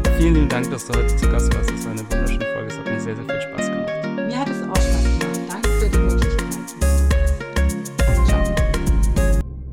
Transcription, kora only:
X:1
M:4/4
L:1/16
Q:"Swing 16ths" 1/4=102
K:Bbdor
V:1 name="Kora"
d z B d z2 f z e z d B z2 G z | d z B d z2 f z e z d B z2 G z | d z B d z2 f z e z d B z2 A z | d z B d z2 f z e z d B z2 A z |]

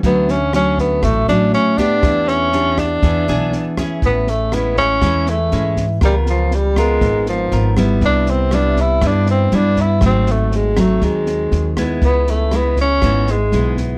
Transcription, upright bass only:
X:1
M:4/4
L:1/8
Q:1/4=120
K:Edor
V:1 name="Upright bass" clef=bass
D,,4 A,,, A,,, z2 | E,,4 E,, B,,, z2 | [K:C#phr] A,,,4 E,,2 G,,2 | C,,4 G,,,2 G,,,2 |
=C,,4 =G,,2 G,,2 | G,,,4 ^D,,2 D,,2 | C,,4 G,,,2 B,,,2 |]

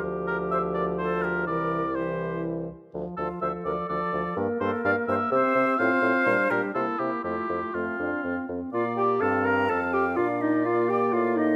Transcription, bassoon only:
X:1
M:3/4
L:1/8
Q:1/4=125
K:F
V:1 name="Bassoon" clef=bass
D,,6 | C,,4- C,, z | D,, D,, D,, D,, D,, D,, | G,, G,, G,, G,, C, C, |
A,, A,, B,, B,, C, C, | F,, F,, F,, F,, F,, F,, | [K:Bb] B,,2 G,,2 F,,2 | B,,4 A,,2 |]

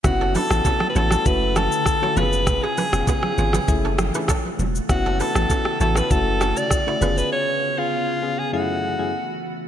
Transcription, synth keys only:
X:1
M:4/4
L:1/16
Q:1/4=99
K:F#m
V:1 name="Synth keys"
[B,CEF]3 [B,CEF]3 [B,CEF]2 [A,CEF]4- [A,CEF] [A,CEF] [B,C^EG]2- | [B,C^EG]3 [B,CEG]3 [B,CEG]2 [A,C=EG]3 [A,CEG] z4 | [B,CEF]3 [B,CEF]3 [B,CEF]2 [A,CEF]4- [A,CEF] [A,CEF] [B,C^EG]2- | [B,C^EG]3 [B,CEG]3 [B,CEG]2 [F,,A,C=EG]3 [F,,A,CEG] z4 |]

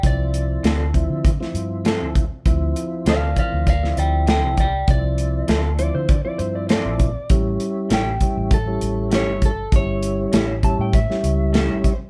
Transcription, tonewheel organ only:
X:1
M:4/4
L:1/16
Q:1/4=99
K:Dm
V:1 name="Tonewheel organ"
[F,CE]4- [F,CE] z [F,CE]2 z [F,CE]6 z | [F,CE]4- [F,CE] z [E,F,C]2 z [F,CE]6 z | [F,CE]4- [F,CE] z [F,CE]2 z [F,CE]6 z | [G,^CE]4- [G,CE] z [G,CE]2 z [G,CE]6 z |
[G,^CE]4- [G,CE] z [G,CE]2 z [G,CE]6 z |]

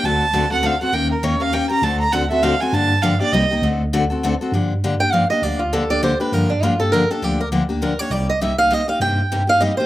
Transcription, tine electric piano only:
X:1
M:3/4
L:1/8
Q:"Swing" 1/4=201
K:Gm
V:1 name="Tine electric piano" clef=bass
D,,6 | E,,6 | D,,6 | G,,4 C,,2 |
D,,6 | G,,6 | D,,6 | G,,6 |
D,,6 | C,,6 | G,,6 |]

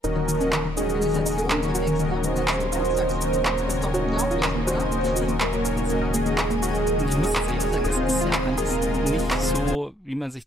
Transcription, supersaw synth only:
X:1
M:4/4
L:1/16
Q:1/4=123
K:Ebdor
V:1 name="Supersaw synth"
[E,DGe]3 [E,DGe] z2 [E,DGe]4 [E,DGe] z2 [E,DGd]3 | [E,DGe]3 [E,DGe] z2 [E,DGe]4 [E,DGe] z2 [E,DGd]3 | [E,DGe]3 [E,DGe] z2 [E,DGe]4 [E,DGe] z2 [E,DGd]3 | [E,DGe]3 [E,DGe] z2 [E,DGe]4 [E,DGe] z2 [E,DGd]3 |
[E,A,Fe]3 [E,A,Fe] z2 [E,A,Fe]4 [E,A,Fe] z2 [E,A,Fc]3 |]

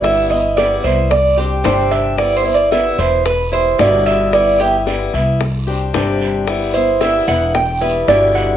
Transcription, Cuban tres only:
X:1
M:4/4
L:1/8
Q:1/4=112
K:G
V:1 name="Cuban tres"
e _e d c d G c =e | (3d c d e c B c d e | d G z6 | z c e f g B d f |]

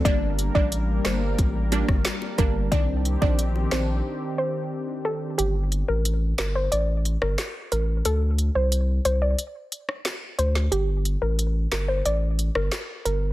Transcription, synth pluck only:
X:1
M:4/4
L:1/16
Q:1/4=90
K:Gm
V:1 name="Synth pluck"
d2 z d z2 c z6 z B z | d z2 d z2 c z3 c z3 A z | G z2 B z2 B c d z2 B z2 B z | A z2 c z2 c d z6 c z |
G z2 B z2 B c d z2 B z2 B z |]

